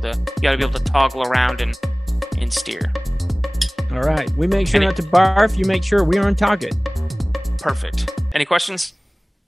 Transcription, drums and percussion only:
0.13 shaker
0.27 cross-stick, closed hi-hat, shaker
0.37 kick, closed hi-hat, shaker
0.52 shaker
0.62 cross-stick, shaker
0.76 closed hi-hat, shaker
0.86 kick, closed hi-hat, shaker
1.00 cross-stick
1.10 shaker
1.25 closed hi-hat, shaker
1.35 kick, closed hi-hat, shaker
1.49 cross-stick, shaker
1.59 shaker
1.73 closed hi-hat, shaker
1.83 kick, cross-stick, closed hi-hat, shaker
2.08 shaker
2.22 cross-stick, closed hi-hat, shaker
2.32 kick, closed hi-hat, shaker
2.47 shaker
2.57 cross-stick, shaker
2.71 closed hi-hat, shaker
2.81 kick, closed hi-hat, shaker
2.95 cross-stick
3.05 shaker
3.20 closed hi-hat, shaker
3.30 kick, closed hi-hat, shaker
3.44 cross-stick, shaker
3.54 shaker
3.69 closed hi-hat, shaker
3.78 kick, cross-stick, closed hi-hat, shaker
4.03 shaker
4.17 cross-stick, closed hi-hat, shaker
4.27 kick, closed hi-hat, shaker
4.42 shaker
4.52 cross-stick, shaker
4.66 closed hi-hat, mid tom, shaker
4.76 kick, closed hi-hat, shaker
4.90 cross-stick
5.00 shaker
5.15 closed hi-hat, mid tom, shaker
5.25 kick, closed hi-hat, shaker
5.39 cross-stick, shaker
5.50 shaker
5.64 closed hi-hat, mid tom, shaker
5.74 kick, cross-stick, closed hi-hat, shaker
5.98 shaker
6.13 cross-stick, closed hi-hat, shaker
6.22 kick, closed hi-hat, shaker
6.37 shaker
6.47 cross-stick, shaker
6.61 closed hi-hat, shaker
6.71 kick, closed hi-hat, mid tom, shaker
6.86 cross-stick
6.96 shaker
7.10 closed hi-hat, mid tom, shaker
7.20 kick, closed hi-hat, shaker
7.35 cross-stick, shaker
7.45 shaker
7.59 closed hi-hat, shaker
7.69 kick, cross-stick, closed hi-hat, shaker
7.94 shaker
8.08 cross-stick, closed hi-hat, shaker
8.18 kick, closed hi-hat, shaker

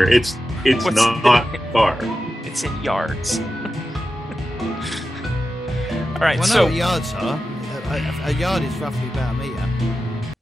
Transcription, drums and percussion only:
0.06 kick, closed hi-hat
0.49 kick, closed hi-hat
0.71 snare, closed hi-hat
1.15 closed hi-hat
1.36 kick, closed hi-hat
1.79 kick, closed hi-hat
2.00 snare, closed hi-hat
2.43 closed hi-hat
2.65 kick, closed hi-hat
3.08 kick, closed hi-hat
3.30 snare, closed hi-hat
3.73 closed hi-hat
3.95 kick, closed hi-hat
4.38 kick, closed hi-hat
4.60 snare, closed hi-hat
5.03 closed hi-hat
5.25 kick, closed hi-hat
5.68 kick, closed hi-hat
5.89 snare, closed hi-hat
6.33 closed hi-hat
6.55 kick, closed hi-hat
6.98 kick, closed hi-hat
7.20 snare, closed hi-hat
7.63 closed hi-hat
7.84 kick, closed hi-hat
8.28 kick, closed hi-hat
8.50 snare, closed hi-hat
8.93 closed hi-hat
9.14 kick, closed hi-hat
9.57 kick, closed hi-hat
9.79 snare, closed hi-hat
10.22 closed hi-hat

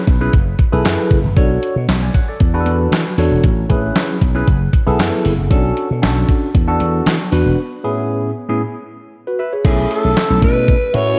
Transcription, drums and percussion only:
0.07 kick, closed hi-hat
0.33 kick, closed hi-hat
0.59 kick, closed hi-hat
0.85 snare, clap, closed hi-hat
1.11 kick, closed hi-hat
1.37 kick, closed hi-hat
1.63 closed hi-hat
1.89 snare, clap, closed hi-hat
2.14 kick, closed hi-hat
2.40 kick, closed hi-hat
2.66 closed hi-hat
2.92 snare, clap, closed hi-hat
3.18 open hi-hat
3.44 kick, closed hi-hat
3.70 kick, closed hi-hat
3.96 snare, clap, closed hi-hat
4.21 kick, closed hi-hat
4.48 kick, closed hi-hat
4.73 kick, closed hi-hat
4.99 snare, clap, closed hi-hat
5.25 open hi-hat
5.51 kick, closed hi-hat
5.77 closed hi-hat
6.03 snare, clap, closed hi-hat
6.29 kick, closed hi-hat
6.55 kick, closed hi-hat
6.80 closed hi-hat
7.06 snare, clap, closed hi-hat
7.32 open hi-hat
9.65 kick, closed hi-hat, crash
9.91 closed hi-hat
10.17 snare, clap, closed hi-hat
10.42 kick, closed hi-hat
10.68 kick, closed hi-hat
10.94 closed hi-hat

